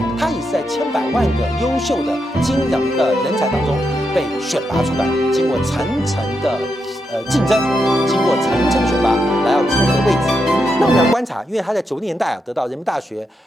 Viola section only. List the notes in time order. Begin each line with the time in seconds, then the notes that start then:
0.00 A#3
0.39 D4
0.78 C4
1.17 A#3
1.57 A#3
1.95 D4
2.35 C4
3.14 G3
3.52 B3
3.93 D4
4.34 B3
4.74 C4
5.56 D4
5.98 B3
7.27 C3 E4
7.37 E3
7.48 G3
7.58 C4
7.68 G3
7.78 E3
7.89 C3
8.00 E3
8.09 G3
8.19 C4
8.29 G3
8.39 E3
8.49 F3 F4
8.59 G3
8.71 B3
8.80 D4
8.90 B3
9.00 G3
9.09 F3
9.19 G3
9.30 B3
9.39 D4
9.49 B3
9.58 G3
9.68 C3 E4
9.79 E3
9.90 G3
9.99 C4
10.10 G3
10.19 E3
10.28 C3
10.38 E3
10.48 G3
10.58 C4
10.68 G3
10.78 E3
10.87 C3 G4
10.98 E3
11.08 G3